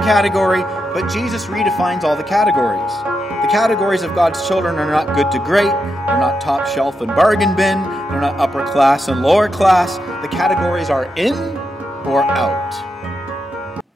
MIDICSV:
0, 0, Header, 1, 4, 480
1, 0, Start_track
1, 0, Tempo, 507185
1, 1925, Time_signature, 4, 2, 24, 8
1, 6709, Tempo, 494641
1, 13227, End_track
2, 0, Start_track
2, 0, Title_t, "Santur"
2, 0, Program_c, 0, 15
2, 0, Note_on_c, 0, 65, 50
2, 0, Note_on_c, 0, 70, 90
2, 0, Note_on_c, 0, 73, 90
2, 0, Note_on_c, 0, 75, 86
2, 1, Note_on_c, 0, 68, 84
2, 356, Note_off_c, 0, 70, 0
2, 360, Note_on_c, 0, 70, 85
2, 473, Note_off_c, 0, 73, 0
2, 477, Note_on_c, 0, 73, 81
2, 538, Note_off_c, 0, 73, 0
2, 541, Note_on_c, 0, 73, 68
2, 600, Note_off_c, 0, 73, 0
2, 604, Note_on_c, 0, 73, 71
2, 663, Note_off_c, 0, 73, 0
2, 667, Note_on_c, 0, 73, 60
2, 727, Note_off_c, 0, 73, 0
2, 731, Note_on_c, 0, 73, 64
2, 798, Note_off_c, 0, 73, 0
2, 802, Note_on_c, 0, 73, 67
2, 858, Note_off_c, 0, 73, 0
2, 862, Note_on_c, 0, 73, 77
2, 953, Note_off_c, 0, 70, 0
2, 957, Note_on_c, 0, 70, 84
2, 1435, Note_off_c, 0, 68, 0
2, 1439, Note_on_c, 0, 68, 85
2, 1635, Note_off_c, 0, 75, 0
2, 1818, Note_off_c, 0, 65, 0
2, 1929, Note_off_c, 0, 70, 0
2, 1933, Note_on_c, 0, 70, 82
2, 2165, Note_off_c, 0, 68, 0
2, 2169, Note_on_c, 0, 68, 86
2, 2647, Note_off_c, 0, 70, 0
2, 2651, Note_on_c, 0, 70, 78
2, 2893, Note_on_c, 0, 65, 81
2, 3119, Note_off_c, 0, 68, 0
2, 3123, Note_on_c, 0, 68, 71
2, 3199, Note_off_c, 0, 68, 0
2, 3202, Note_on_c, 0, 68, 58
2, 3255, Note_off_c, 0, 68, 0
2, 3259, Note_on_c, 0, 68, 61
2, 3274, Note_off_c, 0, 73, 0
2, 3325, Note_off_c, 0, 68, 0
2, 3329, Note_on_c, 0, 68, 56
2, 3382, Note_off_c, 0, 68, 0
2, 3386, Note_on_c, 0, 68, 58
2, 3449, Note_off_c, 0, 68, 0
2, 3453, Note_on_c, 0, 68, 58
2, 3514, Note_off_c, 0, 68, 0
2, 3517, Note_on_c, 0, 68, 58
2, 3846, Note_on_c, 0, 73, 94
2, 3962, Note_on_c, 0, 75, 87
2, 4208, Note_off_c, 0, 73, 0
2, 4211, Note_on_c, 0, 73, 83
2, 4320, Note_off_c, 0, 70, 0
2, 4324, Note_on_c, 0, 70, 77
2, 4564, Note_off_c, 0, 70, 0
2, 4567, Note_on_c, 0, 70, 79
2, 4802, Note_off_c, 0, 68, 0
2, 4806, Note_on_c, 0, 68, 85
2, 5156, Note_off_c, 0, 70, 0
2, 5160, Note_on_c, 0, 70, 75
2, 5276, Note_off_c, 0, 68, 0
2, 5280, Note_on_c, 0, 68, 78
2, 5400, Note_off_c, 0, 70, 0
2, 5404, Note_on_c, 0, 70, 71
2, 5640, Note_off_c, 0, 68, 0
2, 5644, Note_on_c, 0, 68, 69
2, 5771, Note_off_c, 0, 70, 0
2, 5774, Note_on_c, 0, 70, 65
2, 6092, Note_off_c, 0, 65, 0
2, 6210, Note_off_c, 0, 75, 0
2, 6624, Note_off_c, 0, 73, 0
2, 6957, Note_off_c, 0, 68, 0
2, 6961, Note_on_c, 0, 68, 100
2, 7447, Note_on_c, 0, 65, 74
2, 7694, Note_on_c, 0, 63, 81
2, 8176, Note_off_c, 0, 65, 0
2, 8180, Note_on_c, 0, 65, 64
2, 8511, Note_off_c, 0, 70, 0
2, 9136, Note_on_c, 0, 75, 96
2, 9376, Note_on_c, 0, 73, 89
2, 9607, Note_on_c, 0, 70, 81
2, 9855, Note_off_c, 0, 68, 0
2, 9858, Note_on_c, 0, 68, 82
2, 10086, Note_off_c, 0, 70, 0
2, 10090, Note_on_c, 0, 70, 70
2, 10797, Note_off_c, 0, 75, 0
2, 10801, Note_on_c, 0, 75, 91
2, 11040, Note_off_c, 0, 73, 0
2, 11044, Note_on_c, 0, 73, 88
2, 11188, Note_off_c, 0, 63, 0
2, 11284, Note_off_c, 0, 70, 0
2, 11288, Note_on_c, 0, 70, 80
2, 11459, Note_off_c, 0, 65, 0
2, 11521, Note_off_c, 0, 68, 0
2, 11525, Note_on_c, 0, 68, 79
2, 11775, Note_off_c, 0, 70, 0
2, 11779, Note_on_c, 0, 70, 67
2, 12481, Note_off_c, 0, 75, 0
2, 12485, Note_on_c, 0, 75, 101
2, 12713, Note_off_c, 0, 73, 0
2, 12717, Note_on_c, 0, 73, 92
2, 12957, Note_off_c, 0, 70, 0
2, 12961, Note_on_c, 0, 70, 82
2, 13191, Note_off_c, 0, 68, 0
2, 13195, Note_on_c, 0, 68, 73
2, 13227, Note_off_c, 0, 68, 0
2, 13227, Note_off_c, 0, 70, 0
2, 13227, Note_off_c, 0, 73, 0
2, 13227, Note_off_c, 0, 75, 0
2, 13227, End_track
3, 0, Start_track
3, 0, Title_t, "Tanpura"
3, 0, Program_c, 1, 104
3, 0, Note_on_c, 1, 37, 55
3, 0, Note_on_c, 1, 44, 61
3, 0, Note_on_c, 1, 49, 62
3, 223, Note_off_c, 1, 44, 0
3, 223, Note_on_c, 1, 44, 51
3, 772, Note_off_c, 1, 49, 0
3, 772, Note_on_c, 1, 49, 62
3, 1314, Note_off_c, 1, 49, 0
3, 1314, Note_on_c, 1, 49, 57
3, 1845, Note_off_c, 1, 37, 0
3, 1849, Note_on_c, 1, 37, 65
3, 2378, Note_off_c, 1, 44, 0
3, 2382, Note_on_c, 1, 44, 59
3, 2908, Note_off_c, 1, 49, 0
3, 2908, Note_on_c, 1, 49, 67
3, 3448, Note_off_c, 1, 49, 0
3, 3448, Note_on_c, 1, 49, 53
3, 3993, Note_off_c, 1, 37, 0
3, 3997, Note_on_c, 1, 37, 56
3, 4518, Note_off_c, 1, 44, 0
3, 4521, Note_on_c, 1, 44, 53
3, 5059, Note_off_c, 1, 49, 0
3, 5059, Note_on_c, 1, 49, 52
3, 5586, Note_off_c, 1, 49, 0
3, 5586, Note_on_c, 1, 49, 55
3, 6101, Note_off_c, 1, 37, 0
3, 6105, Note_on_c, 1, 37, 61
3, 6634, Note_off_c, 1, 44, 0
3, 6637, Note_on_c, 1, 44, 55
3, 7187, Note_off_c, 1, 49, 0
3, 7187, Note_on_c, 1, 49, 52
3, 7732, Note_off_c, 1, 49, 0
3, 7732, Note_on_c, 1, 49, 59
3, 8284, Note_off_c, 1, 37, 0
3, 8287, Note_on_c, 1, 37, 57
3, 8802, Note_off_c, 1, 44, 0
3, 8806, Note_on_c, 1, 44, 54
3, 9343, Note_off_c, 1, 49, 0
3, 9343, Note_on_c, 1, 49, 56
3, 9874, Note_off_c, 1, 49, 0
3, 9874, Note_on_c, 1, 49, 65
3, 10402, Note_off_c, 1, 37, 0
3, 10405, Note_on_c, 1, 37, 55
3, 10941, Note_off_c, 1, 44, 0
3, 10945, Note_on_c, 1, 44, 57
3, 11465, Note_off_c, 1, 49, 0
3, 11465, Note_on_c, 1, 49, 63
3, 12015, Note_off_c, 1, 49, 0
3, 12015, Note_on_c, 1, 49, 53
3, 12536, Note_off_c, 1, 37, 0
3, 12540, Note_on_c, 1, 37, 57
3, 13066, Note_off_c, 1, 44, 0
3, 13070, Note_on_c, 1, 44, 52
3, 13227, Note_off_c, 1, 37, 0
3, 13227, Note_off_c, 1, 44, 0
3, 13227, Note_off_c, 1, 49, 0
3, 13227, End_track
4, 0, Start_track
4, 0, Title_t, "Tabla"
4, 475, Note_on_c, 9, 60, 74
4, 570, Note_off_c, 9, 60, 0
4, 719, Note_on_c, 9, 60, 57
4, 814, Note_off_c, 9, 60, 0
4, 962, Note_on_c, 9, 60, 74
4, 962, Note_on_c, 9, 64, 62
4, 1056, Note_off_c, 9, 60, 0
4, 1056, Note_off_c, 9, 64, 0
4, 1206, Note_on_c, 9, 64, 57
4, 1301, Note_off_c, 9, 64, 0
4, 1443, Note_on_c, 9, 62, 70
4, 1537, Note_off_c, 9, 62, 0
4, 1566, Note_on_c, 9, 62, 54
4, 1661, Note_off_c, 9, 62, 0
4, 1688, Note_on_c, 9, 37, 55
4, 1782, Note_off_c, 9, 37, 0
4, 1810, Note_on_c, 9, 62, 54
4, 1904, Note_off_c, 9, 62, 0
4, 1928, Note_on_c, 9, 60, 64
4, 2023, Note_off_c, 9, 60, 0
4, 2408, Note_on_c, 9, 60, 77
4, 2503, Note_off_c, 9, 60, 0
4, 2890, Note_on_c, 9, 60, 65
4, 2985, Note_off_c, 9, 60, 0
4, 3129, Note_on_c, 9, 37, 64
4, 3223, Note_off_c, 9, 37, 0
4, 3369, Note_on_c, 9, 60, 72
4, 3464, Note_off_c, 9, 60, 0
4, 3606, Note_on_c, 9, 60, 54
4, 3701, Note_off_c, 9, 60, 0
4, 3849, Note_on_c, 9, 63, 73
4, 3849, Note_on_c, 9, 64, 62
4, 3944, Note_off_c, 9, 63, 0
4, 3944, Note_off_c, 9, 64, 0
4, 4090, Note_on_c, 9, 60, 57
4, 4185, Note_off_c, 9, 60, 0
4, 4326, Note_on_c, 9, 63, 67
4, 4326, Note_on_c, 9, 64, 67
4, 4421, Note_off_c, 9, 63, 0
4, 4421, Note_off_c, 9, 64, 0
4, 4567, Note_on_c, 9, 60, 62
4, 4662, Note_off_c, 9, 60, 0
4, 4690, Note_on_c, 9, 37, 60
4, 4785, Note_off_c, 9, 37, 0
4, 4807, Note_on_c, 9, 60, 69
4, 4807, Note_on_c, 9, 64, 64
4, 4902, Note_off_c, 9, 60, 0
4, 4902, Note_off_c, 9, 64, 0
4, 5045, Note_on_c, 9, 62, 64
4, 5140, Note_off_c, 9, 62, 0
4, 5281, Note_on_c, 9, 60, 68
4, 5281, Note_on_c, 9, 64, 58
4, 5375, Note_off_c, 9, 60, 0
4, 5375, Note_off_c, 9, 64, 0
4, 5516, Note_on_c, 9, 64, 52
4, 5610, Note_off_c, 9, 64, 0
4, 5755, Note_on_c, 9, 60, 94
4, 5755, Note_on_c, 9, 64, 77
4, 5849, Note_off_c, 9, 60, 0
4, 5849, Note_off_c, 9, 64, 0
4, 6231, Note_on_c, 9, 60, 82
4, 6325, Note_off_c, 9, 60, 0
4, 6707, Note_on_c, 9, 60, 66
4, 6707, Note_on_c, 9, 64, 63
4, 6804, Note_off_c, 9, 60, 0
4, 6804, Note_off_c, 9, 64, 0
4, 6950, Note_on_c, 9, 64, 53
4, 7047, Note_off_c, 9, 64, 0
4, 7196, Note_on_c, 9, 62, 67
4, 7293, Note_off_c, 9, 62, 0
4, 7320, Note_on_c, 9, 62, 60
4, 7417, Note_off_c, 9, 62, 0
4, 7441, Note_on_c, 9, 37, 60
4, 7538, Note_off_c, 9, 37, 0
4, 7562, Note_on_c, 9, 62, 54
4, 7660, Note_off_c, 9, 62, 0
4, 7684, Note_on_c, 9, 60, 73
4, 7684, Note_on_c, 9, 64, 62
4, 7781, Note_off_c, 9, 60, 0
4, 7781, Note_off_c, 9, 64, 0
4, 8168, Note_on_c, 9, 60, 68
4, 8265, Note_off_c, 9, 60, 0
4, 8652, Note_on_c, 9, 60, 68
4, 8652, Note_on_c, 9, 64, 59
4, 8749, Note_off_c, 9, 60, 0
4, 8749, Note_off_c, 9, 64, 0
4, 8893, Note_on_c, 9, 62, 59
4, 8990, Note_off_c, 9, 62, 0
4, 9012, Note_on_c, 9, 64, 51
4, 9109, Note_off_c, 9, 64, 0
4, 9133, Note_on_c, 9, 63, 67
4, 9133, Note_on_c, 9, 64, 59
4, 9230, Note_off_c, 9, 63, 0
4, 9230, Note_off_c, 9, 64, 0
4, 9372, Note_on_c, 9, 62, 76
4, 9469, Note_off_c, 9, 62, 0
4, 9608, Note_on_c, 9, 62, 67
4, 9705, Note_off_c, 9, 62, 0
4, 9850, Note_on_c, 9, 37, 67
4, 9947, Note_off_c, 9, 37, 0
4, 10089, Note_on_c, 9, 60, 91
4, 10089, Note_on_c, 9, 64, 75
4, 10186, Note_off_c, 9, 60, 0
4, 10186, Note_off_c, 9, 64, 0
4, 10804, Note_on_c, 9, 63, 71
4, 10804, Note_on_c, 9, 64, 64
4, 10901, Note_off_c, 9, 63, 0
4, 10901, Note_off_c, 9, 64, 0
4, 11044, Note_on_c, 9, 62, 67
4, 11141, Note_off_c, 9, 62, 0
4, 11281, Note_on_c, 9, 62, 75
4, 11379, Note_off_c, 9, 62, 0
4, 11520, Note_on_c, 9, 37, 73
4, 11617, Note_off_c, 9, 37, 0
4, 11755, Note_on_c, 9, 60, 93
4, 11755, Note_on_c, 9, 64, 87
4, 11852, Note_off_c, 9, 60, 0
4, 11852, Note_off_c, 9, 64, 0
4, 12471, Note_on_c, 9, 63, 70
4, 12471, Note_on_c, 9, 64, 63
4, 12568, Note_off_c, 9, 63, 0
4, 12568, Note_off_c, 9, 64, 0
4, 12713, Note_on_c, 9, 62, 74
4, 12810, Note_off_c, 9, 62, 0
4, 12953, Note_on_c, 9, 62, 70
4, 13051, Note_off_c, 9, 62, 0
4, 13187, Note_on_c, 9, 37, 67
4, 13227, Note_off_c, 9, 37, 0
4, 13227, End_track
0, 0, End_of_file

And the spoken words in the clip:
category. But Jesus redefines all the categories. The categories of God's children are not good to great. They're not top shelf and bargain bin. They're not upper class and lower class. The categories are in or out.